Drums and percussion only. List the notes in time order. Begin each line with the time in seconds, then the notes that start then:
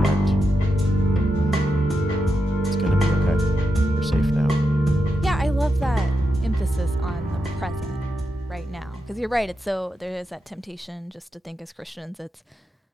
0.05 cross-stick, cabasa
0.26 mid tom
0.42 kick, cabasa
0.78 mid tom, cabasa
1.16 kick
1.37 mid tom
1.53 cross-stick, cabasa
1.90 cabasa
2.27 kick, cabasa
2.65 cabasa
3.01 cross-stick, cabasa
3.23 mid tom
3.39 cabasa
3.76 cabasa
4.12 kick
4.50 cross-stick, cabasa
4.87 mid tom, cabasa
5.23 kick, cabasa
5.60 cabasa
5.82 kick
5.97 cross-stick, cabasa
6.20 mid tom
6.34 kick, cabasa
6.72 mid tom, cabasa
7.08 kick
7.31 mid tom
7.45 cross-stick, cabasa
7.82 cabasa
8.19 kick, cabasa
8.57 cabasa
8.94 cross-stick, cabasa
9.15 mid tom
9.30 cabasa
9.52 kick
9.68 cabasa
9.90 mid tom
10.05 kick
10.42 cross-stick, cabasa
10.79 mid tom, cabasa